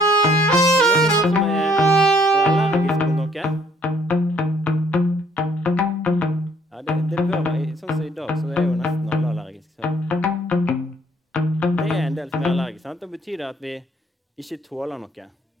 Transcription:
0.00 0.48 G#4 loud
0.24 0.48 D#3 medium
0.50 0.76 F3 medium
0.50 0.79 C5 loud
0.80 1.07 A#4 loud
0.95 1.19 D#3 medium
1.07 1.20 G#4 medium
1.24 1.34 F3 medium
1.34 1.59 G3 loud
1.34 3.24 G4 loud
1.78 2.02 D#3 medium
2.46 2.70 D#3 loud
2.73 2.87 F3 medium
2.89 3.00 D#3 medium
3.01 3.25 D#3 medium
3.44 3.55 D#3 medium
3.84 4.08 D#3 medium
4.11 4.35 F3 medium
4.39 4.63 D#3 medium
4.67 4.91 D#3 medium
4.94 5.18 F3 medium
5.38 5.62 D#3 medium
5.66 5.77 F3 medium
5.79 6.02 G3 medium
6.06 6.20 F3 medium
6.22 6.46 D#3 medium
6.89 7.13 D#3 medium
7.18 7.31 F3 medium
7.33 7.44 D#3 medium
7.46 7.69 D#3 medium
7.89 8.00 D#3 medium
8.29 8.53 D#3 medium
8.57 8.80 F3 medium
8.85 9.08 D#3 medium
9.12 9.36 D#3 medium
9.84 10.07 D#3 medium
10.11 10.22 F3 medium
10.24 10.48 G3 medium
10.51 10.65 F3 medium
10.69 10.92 C3 medium
11.36 11.59 D#3 medium
11.63 11.76 F3 medium
11.78 11.89 D#3 medium
11.90 12.14 D#3 medium
12.34 12.44 D#3 medium
12.45 12.62 F3 medium

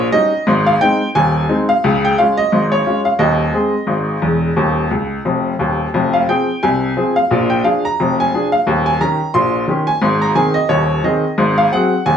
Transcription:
0.12 0.31 G3 soft
0.12 0.31 C#4 soft
0.12 0.32 D#4 soft
0.12 0.56 D#5 medium
0.47 0.76 G#1 medium
0.47 0.76 G#2 medium
0.67 0.81 F5 medium
0.81 1.00 G#3 soft
0.81 1.00 C4 soft
0.81 1.01 D#4 soft
0.81 1.08 G5 medium
1.15 1.44 D#1 medium
1.15 1.44 D#2 medium
1.15 1.58 G#5 medium
1.49 1.68 G#3 soft
1.49 1.68 C4 soft
1.49 1.68 D#4 soft
1.69 2.01 F5 medium
1.84 2.13 C#2 medium
1.84 2.13 C#3 medium
2.05 2.18 G5 medium
2.18 2.37 G#3 soft
2.18 2.38 C#4 soft
2.18 2.38 F4 soft
2.18 2.37 F5 medium
2.38 2.65 D#5 medium
2.52 2.81 G#1 medium
2.52 2.81 G#2 medium
2.72 2.99 C#5 medium
2.86 3.05 G#3 soft
2.86 3.05 C#4 soft
2.86 3.05 F4 soft
3.05 3.20 F5 medium
3.19 3.48 D#1 medium
3.19 3.48 D#2 medium
3.19 5.21 D#5 medium
3.53 3.72 G#3 soft
3.53 3.73 C4 soft
3.53 3.73 G#4 soft
3.87 4.17 G#1 medium
3.87 4.17 G#2 soft
4.22 4.50 E1 medium
4.22 4.50 E2 medium
4.57 4.86 D#1 medium
4.57 4.86 D#2 medium
4.91 5.17 C#2 medium
5.25 5.51 F1 soft
5.25 5.51 F2 medium
5.59 5.85 D#1 medium
5.59 5.85 D#2 medium
5.94 6.23 F1 medium
5.94 6.23 F2 medium
6.13 6.28 F5 medium
6.28 6.47 F3 soft
6.28 6.48 C4 soft
6.28 6.48 G#4 soft
6.28 6.61 G5 medium
6.63 6.92 C2 medium
6.63 6.91 C3 medium
6.63 7.13 G#5 medium
6.97 7.15 F3 soft
6.97 7.15 C4 soft
6.97 7.16 G#4 soft
7.16 7.48 F5 medium
7.31 7.59 A#1 medium
7.31 7.59 A#2 medium
7.50 7.64 G5 medium
7.64 7.83 F3 soft
7.64 7.83 D4 soft
7.64 7.83 G#4 soft
7.64 7.84 F5 medium
7.85 8.17 A#5 medium
8.00 8.28 F1 medium
8.00 8.28 F2 medium
8.20 8.46 G#5 medium
8.34 8.52 F3 soft
8.34 8.53 D4 soft
8.34 8.53 G#4 soft
8.52 8.66 F5 medium
8.67 8.95 D#1 medium
8.67 8.96 D#2 medium
8.86 9.00 G#5 medium
9.01 9.19 D#3 soft
9.01 9.20 C#4 soft
9.01 9.19 G4 soft
9.01 9.33 A#5 medium
9.34 9.63 A#1 medium
9.34 9.63 A#2 medium
9.34 9.85 C6 medium
9.68 9.87 D#3 soft
9.68 9.87 C#4 soft
9.68 9.87 G4 soft
9.87 10.15 G#5 medium
10.02 10.31 G#1 medium
10.02 10.31 G#2 medium
10.22 10.36 A#5 medium
10.35 10.54 D#3 soft
10.35 10.54 C4 soft
10.35 10.55 G#4 soft
10.35 10.56 G#5 medium
10.54 10.69 D#5 medium
10.69 10.98 D#1 medium
10.69 10.98 D#2 medium
10.69 11.02 C#5 medium
11.04 11.23 D#3 soft
11.04 11.23 C4 soft
11.04 11.23 G#4 soft
11.04 11.55 D#5 medium
11.38 11.67 G#1 medium
11.38 11.67 G#2 medium
11.58 11.72 F5 medium
11.73 11.91 F#3 soft
11.73 11.92 C4 soft
11.73 11.92 G#4 soft
11.73 12.05 F#5 medium
12.06 12.16 D#1 medium
12.06 12.16 D#2 medium
12.06 12.16 G#5 medium

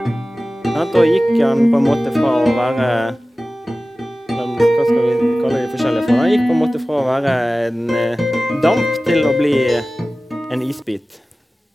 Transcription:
0.00 1.27 G3 soft
0.05 0.59 C3 medium
0.05 0.37 G4 medium
0.37 0.64 G4 medium
0.65 0.95 G4 medium
0.95 1.51 C3 medium
0.95 1.85 A#4 loud
1.28 1.55 A#3 soft
1.56 2.45 A#3 soft
1.85 2.40 C3 medium
1.85 2.16 G4 medium
2.15 2.46 D#4 medium
2.46 3.06 C4 loud
2.78 3.31 C3 medium
3.38 3.64 G4 soft
3.67 4.21 G2 medium
3.67 3.97 G4 medium
3.99 4.28 G4 soft
4.29 4.58 G4 loud
4.57 5.11 G2 medium
4.57 5.49 A#4 loud
4.87 5.17 B3 soft
5.19 6.07 B3 soft
5.49 6.02 G2 medium
5.49 5.79 G4 medium
5.79 6.08 D#4 medium
6.08 6.68 B3 loud
6.38 6.92 G2 medium
6.98 7.24 G4 soft
7.27 7.82 F3 medium
7.89 8.03 C5 loud
8.18 8.72 F3 medium
8.18 8.32 C5 medium
8.33 8.48 C5 loud
8.49 10.29 D#4 soft
8.63 8.76 C5 loud
8.77 8.92 C5 loud
9.06 9.63 F3 medium
9.06 9.22 C5 medium
9.23 9.38 C5 medium
9.52 9.68 C5 medium
9.68 9.98 A4 medium
9.99 10.52 F3 medium
10.30 10.82 D#4 soft

